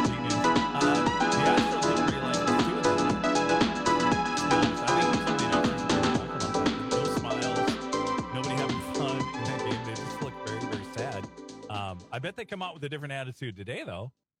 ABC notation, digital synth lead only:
X:1
M:4/4
L:1/16
Q:"Swing 16ths" 1/4=118
K:Am
V:1 name="Digital synth lead"
z3 b b z3 b ^g4 z3 | z8 z e ^g g z2 b b | ^g g z g z2 g3 z6 z | z8 z e g g z2 c' c' |
z3 c' c' z3 c' a4 z3 | z16 | z16 |]